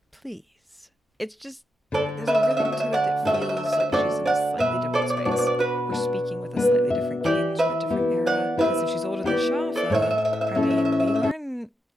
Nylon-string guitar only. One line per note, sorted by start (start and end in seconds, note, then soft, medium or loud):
1.92 4.54 D3 medium
2.59 3.24 A3 soft
2.59 3.24 D4 soft
2.59 3.24 F#4 soft
3.25 3.90 A3 soft
3.25 3.90 D4 soft
3.25 3.91 F#4 soft
3.92 4.57 A3 soft
3.92 4.57 D4 soft
3.92 4.57 F#4 soft
4.59 7.21 B2 medium
5.25 5.90 B3 soft
5.25 5.90 D4 soft
5.25 5.90 F#4 soft
5.91 6.55 B3 soft
5.91 6.56 D4 soft
5.91 6.55 F#4 soft
6.56 7.22 B3 soft
6.56 7.22 D4 soft
6.56 7.22 F#4 soft
6.56 6.88 B4 medium
6.90 7.22 E5 medium
7.24 9.87 E3 medium
7.90 8.55 B3 soft
7.90 8.55 E4 soft
7.90 8.56 G4 medium
8.57 9.22 B3 soft
8.57 9.22 E4 soft
8.57 9.22 G4 soft
9.24 9.89 B3 soft
9.24 9.89 E4 soft
9.24 9.89 G4 soft
9.90 11.31 A2 medium
10.56 11.21 C#4 soft
10.56 11.21 E4 soft
10.56 11.22 A4 soft
11.23 11.31 C#4 soft
11.23 11.31 E4 soft
11.23 11.31 A4 soft